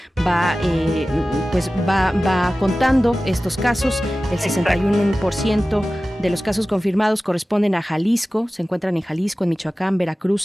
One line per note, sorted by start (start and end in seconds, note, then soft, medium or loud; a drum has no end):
0.17 0.64 G#1 loud
0.17 0.41 D#4 medium
0.17 0.41 G#4 medium
0.17 0.29 B4 loud
0.17 kick loud
0.17 closed hi-hat medium
0.41 0.53 G#3 medium
0.41 0.52 G#3 medium
0.41 1.06 B3 medium
0.41 0.53 B3 medium
0.41 0.52 B3 medium
0.41 0.74 D#4 medium
0.41 0.53 D#4 medium
0.41 0.52 D#4 medium
0.41 0.73 G#4 loud
0.41 0.54 G#4 medium
0.41 0.53 G#4 loud
0.41 closed hi-hat medium
0.62 1.01 D#2 loud
0.62 kick loud
0.62 cross-stick loud
0.62 closed hi-hat medium
0.75 1.07 D#4 medium
0.75 1.08 A#4 loud
0.86 0.97 G#3 medium
0.86 0.98 G#3 medium
0.86 0.97 B3 medium
0.86 0.98 B3 medium
0.86 0.97 D#4 medium
0.86 0.99 D#4 medium
0.86 0.98 G#4 loud
0.86 0.99 G#4 medium
0.86 closed hi-hat loud
1.08 1.28 C#2 medium
1.08 1.94 B3 medium
1.08 1.12 D#4 soft
1.08 1.94 D#4 medium
1.08 1.13 G#4 soft
1.08 1.53 G#4 loud
1.08 kick loud
1.08 closed hi-hat medium
1.31 1.50 B1 medium
1.31 1.42 G#3 medium
1.31 1.44 G#3 medium
1.31 1.42 B3 medium
1.31 1.44 B3 medium
1.31 1.43 D#4 medium
1.31 1.44 D#4 medium
1.31 1.43 G#4 loud
1.31 1.44 G#4 medium
1.31 closed hi-hat medium
1.52 1.74 A#1 medium
1.52 1.78 G4 medium
1.52 kick loud
1.52 cross-stick loud
1.52 closed hi-hat medium
1.77 1.95 G1 medium
1.77 1.87 G#3 medium
1.77 1.89 G#3 medium
1.77 1.88 B3 medium
1.77 1.89 B3 medium
1.77 1.88 D#4 medium
1.77 1.89 D#4 medium
1.77 1.88 G#4 medium
1.77 1.99 G#4 medium
1.77 1.90 G#4 medium
1.77 open hi-hat soft
1.98 2.36 E1 loud
1.98 2.68 B3 medium
1.98 2.44 E4 medium
1.98 2.41 G#4 medium
1.98 kick loud
1.98 closed hi-hat medium
2.22 2.32 G#3 medium
2.22 2.34 G#3 medium
2.22 2.33 B3 medium
2.22 2.34 B3 medium
2.22 2.33 E4 medium
2.22 2.35 E4 medium
2.22 2.33 G#4 loud
2.22 2.35 G#4 loud
2.22 closed hi-hat medium
2.43 2.81 B1 medium
2.43 2.68 E4 medium
2.43 kick loud
2.43 cross-stick loud
2.43 closed hi-hat medium
2.67 2.78 G#3 medium
2.67 2.79 G#3 medium
2.67 3.54 G#3 medium
2.67 2.78 B3 medium
2.67 2.79 B3 medium
2.67 3.54 B3 medium
2.67 2.78 E4 medium
2.67 2.80 E4 medium
2.67 3.10 E4 medium
2.67 2.78 G#4 loud
2.67 2.80 G#4 medium
2.67 closed hi-hat loud
2.88 3.09 G1 loud
2.88 2.93 E4 soft
2.88 2.93 G#4 soft
2.88 kick loud
2.88 closed hi-hat medium
3.12 3.30 G#1 medium
3.12 3.23 G#3 medium
3.12 3.24 G#3 medium
3.12 3.23 B3 medium
3.12 3.24 B3 medium
3.12 3.23 E4 medium
3.12 3.25 E4 medium
3.12 3.23 G#4 loud
3.12 3.25 G#4 loud
3.12 closed hi-hat medium
3.33 3.54 A#1 medium
3.33 kick loud
3.33 cross-stick loud
3.33 closed hi-hat medium
3.57 3.75 B1 medium
3.57 3.68 G#3 medium
3.57 3.69 G#3 medium
3.57 3.68 B3 medium
3.57 3.69 B3 medium
3.57 3.68 E4 medium
3.57 3.69 E4 medium
3.57 3.69 G#4 loud
3.57 3.70 G#4 medium
3.57 closed hi-hat medium
3.78 4.25 C#2 loud
3.78 4.02 E4 medium
3.78 4.02 G#4 medium
3.78 4.02 C#5 loud
3.78 kick loud
3.78 closed hi-hat medium
4.02 4.13 G#3 medium
4.02 4.14 G#3 medium
4.02 4.13 C#4 medium
4.02 4.14 C#4 medium
4.02 4.36 C#4 medium
4.02 4.36 E4 medium
4.02 4.13 E4 medium
4.02 4.15 E4 medium
4.02 4.13 G#4 loud
4.02 4.36 G#4 loud
4.02 4.15 G#4 medium
4.02 closed hi-hat medium
4.02 tambourine medium
4.23 4.62 G#1 medium
4.23 kick loud
4.23 cross-stick loud
4.23 closed hi-hat medium
4.36 4.68 C#4 medium
4.36 4.69 E4 medium
4.36 4.69 A#4 loud
4.47 4.58 G#3 medium
4.47 4.60 G#3 medium
4.47 4.58 C#4 medium
4.47 4.60 C#4 medium
4.47 4.58 E4 medium
4.47 4.60 E4 medium
4.47 4.59 G#4 loud
4.47 4.60 G#4 medium
4.47 closed hi-hat loud
4.47 tambourine medium
4.68 5.07 G#1 loud
4.68 5.13 C#4 medium
4.68 4.73 E4 soft
4.68 5.13 E4 medium
4.68 4.73 G#4 soft
4.68 4.94 G#4 medium
4.68 kick loud
4.68 closed hi-hat medium
4.92 5.03 G#3 medium
4.92 5.04 G#3 medium
4.92 5.03 C#4 medium
4.92 5.04 C#4 medium
4.92 5.03 E4 medium
4.92 5.05 E4 medium
4.92 5.04 G#4 loud
4.92 5.05 G#4 loud
4.92 5.14 A#4 medium
4.92 closed hi-hat medium
4.92 tambourine medium
5.13 5.34 G1 medium
5.13 5.56 C#4 medium
5.13 5.56 E4 medium
5.13 5.59 G#4 medium
5.13 kick loud
5.13 cross-stick loud
5.13 closed hi-hat medium
5.37 5.56 C#2 medium
5.37 5.48 G#3 medium
5.37 5.49 G#3 medium
5.37 5.49 C#4 medium
5.37 5.48 C#4 medium
5.37 5.48 E4 medium
5.37 5.49 E4 medium
5.37 5.50 G#4 medium
5.37 5.49 G#4 loud
5.37 open hi-hat medium
5.37 tambourine medium
5.58 5.97 D#2 loud
5.58 6.90 A#3 medium
5.58 6.90 D#4 medium
5.58 6.94 G4 loud
5.58 kick loud
5.58 closed hi-hat medium
5.82 5.94 G3 medium
5.82 5.93 G3 medium
5.82 5.94 A#3 medium
5.82 5.93 A#3 medium
5.82 5.95 D#4 medium
5.82 5.94 D#4 medium
5.82 5.95 G4 medium
5.82 5.94 G4 medium
5.82 closed hi-hat medium
5.82 tambourine medium
6.03 6.42 A#1 loud
6.03 kick loud
6.03 cross-stick loud
6.03 closed hi-hat medium
6.27 6.39 G3 medium
6.27 6.38 G3 medium
6.27 6.38 A#3 medium
6.27 6.39 A#3 medium
6.27 6.39 D#4 medium
6.27 6.39 G4 loud
6.27 6.40 G4 medium
6.27 closed hi-hat loud
6.27 tambourine medium
6.48 6.87 A#1 medium
6.48 6.54 D#4 soft
6.48 6.54 G4 soft
6.48 kick loud
6.48 closed hi-hat medium
6.72 6.84 G3 medium
6.72 6.85 A#3 medium
6.72 6.84 A#3 medium
6.72 6.84 D#4 medium
6.72 6.85 D#4 medium
6.72 6.85 G4 medium
6.72 6.84 G4 medium
6.72 closed hi-hat medium
6.72 tambourine medium
6.94 7.15 D#2 medium
6.94 kick loud
6.94 cross-stick loud
6.94 closed hi-hat medium
7.18 7.36 C#2 medium
7.18 7.29 G3 medium
7.18 7.30 G3 medium
7.18 7.29 A#3 medium
7.18 7.30 A#3 medium
7.18 7.29 D#4 medium
7.18 7.30 D#4 medium
7.18 7.29 G4 medium
7.18 7.30 G4 medium
7.18 closed hi-hat medium
7.18 tambourine medium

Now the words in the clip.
va eh, pues va, va contando estos casos, el 61% de los casos confirmados corresponden a Jalisco, se encuentran en Jalisco, en Michoacán, Veracruz, Veracruz,